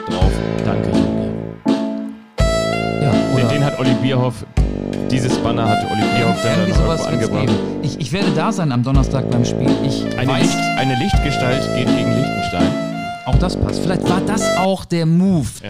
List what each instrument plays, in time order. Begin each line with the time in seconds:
Already playing: accordion A4
0.10 snare
0.21 tuba A1, kick, crash
0.58 ride
0.93 upright piano A3 C#4 E4, snare, ride
1.65 upright piano A3 C#4 E4, snare, ride
2.38 tuba A1, violin E5, kick, ride
2.72 violin F5
3.04 violin E5 F5
3.12 upright piano A3 C#4 E4, snare, ride
3.84 upright piano A3 C#4 E4, snare, ride
4.57 tuba G1, kick, ride
4.93 ride
5.29 upright piano G3 A#3 D4, snare, ride
5.66 violin F5
5.85 violin G5
6.01 upright piano G3 A#3 D4, violin F5, snare, ride
6.37 violin E5
6.54 violin D5
6.74 tuba G1, violin E5, kick, ride
7.47 upright piano G3 A#3 D4, snare, ride
8.20 upright piano G3 A#3 D4, snare, ride
8.94 tuba A1, kick, ride
9.32 ride
9.65 upright piano E3 A3 C#4, snare, ride
10.00 violin E5
10.06 violin D5
10.27 violin E5
10.39 upright piano E3 A3 C#4, snare, ride
10.44 violin F5
10.78 violin G5
11.13 tuba A1, violin F5, kick, ride
11.52 violin E5
11.85 upright piano E3 A3 C#4, violin E5, snare, ride
12.24 violin F5
12.58 upright piano E3 A3 C#4, violin E5, snare, ride
12.95 violin F5
13.32 tuba G1, kick, ride
13.69 ride
14.03 upright piano G3 A#3 D4, snare, ride
14.41 violin E5
14.56 violin F5